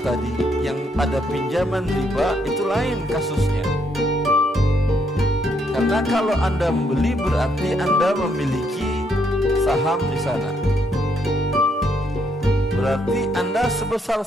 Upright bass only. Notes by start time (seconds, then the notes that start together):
0.04 D2
0.95 D2
1.57 A1
1.85 G1
2.75 G1
3.37 G1
3.65 G1
4.55 G1
5.16 G1
5.44 D2
6.34 D2
6.97 D2
7.26 D2
8.19 D2
8.80 D2
9.11 G1
10.01 G1
10.63 G1
10.92 G1
11.82 G1
12.43 G1
12.72 G1
13.63 G1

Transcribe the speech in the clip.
tadi yang ada pinjaman riba itu lain kasusnya. Karena kalau Anda membeli berarti Anda memiliki saham di sana. Berarti Anda sebesar